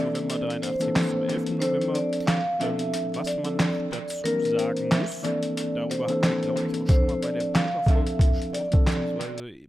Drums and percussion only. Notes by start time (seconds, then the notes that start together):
0.15 closed hi-hat
0.30 closed hi-hat
0.50 closed hi-hat
0.63 closed hi-hat
0.81 closed hi-hat
0.96 snare, clap, closed hi-hat
1.29 closed hi-hat
1.46 closed hi-hat
1.62 closed hi-hat
1.81 closed hi-hat
1.95 closed hi-hat
2.13 closed hi-hat
2.28 snare, clap, closed hi-hat
2.61 closed hi-hat
2.79 closed hi-hat
2.94 closed hi-hat
3.14 closed hi-hat
3.27 closed hi-hat
3.45 closed hi-hat
3.60 snare, clap, closed hi-hat
3.93 closed hi-hat
4.10 closed hi-hat
4.25 closed hi-hat
4.45 closed hi-hat
4.59 closed hi-hat
4.77 closed hi-hat
4.92 snare, clap, closed hi-hat
5.12 closed hi-hat
5.25 closed hi-hat
5.43 closed hi-hat
5.57 closed hi-hat
5.91 closed hi-hat
6.08 closed hi-hat
6.23 snare, clap, closed hi-hat
6.43 closed hi-hat
6.57 closed hi-hat
6.74 closed hi-hat
6.89 kick, closed hi-hat
7.09 closed hi-hat
7.23 closed hi-hat
7.40 closed hi-hat
7.55 snare, clap, closed hi-hat
7.86 kick, closed hi-hat
8.06 closed hi-hat
8.19 kick, closed hi-hat
8.42 closed hi-hat
8.54 closed hi-hat
8.72 kick, closed hi-hat
8.87 snare, clap, closed hi-hat
9.21 closed hi-hat